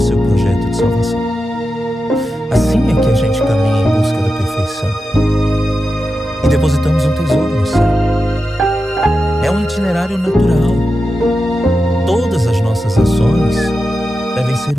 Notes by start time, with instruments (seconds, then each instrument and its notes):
Already playing: fingered electric bass A#1, felt piano F3 G#3 A#3 C#4 G#4, string section A#4 F5 A#5
0.79 felt piano A#3 A#4
1.25 fingered electric bass F2
2.10 felt piano C4 C5
2.54 fingered electric bass A#1, felt piano G3 A#3 D#4 D#5, string section D#5 G5 D#6
2.97 felt piano C4 C5
3.41 felt piano C#4 C#5
3.85 fingered electric bass A#2, felt piano D#4 D#5
5.14 fingered electric bass G#1, felt piano G#3 C4 D#4, string section C5
6.44 fingered electric bass D#2, felt piano C4 C5
7.30 felt piano G#3 C4 D#4 D#5
7.73 fingered electric bass G#1, felt piano G#3 C4 D#4 F4 F5, string section F6
8.60 felt piano G4 G5
8.97 felt piano G5
9.03 fingered electric bass D#2, felt piano G#4 G#5
10.26 felt piano G4
10.34 fingered electric bass A#1, felt piano F3 G#3 A#3 C#4 G#4, string section A#4 F5 A#5
11.21 felt piano A#3 A#4
11.64 fingered electric bass F2, felt piano C4 C5
12.95 fingered electric bass A#1, felt piano G3 A#3 D#4 G4, string section D#5 G5 D#6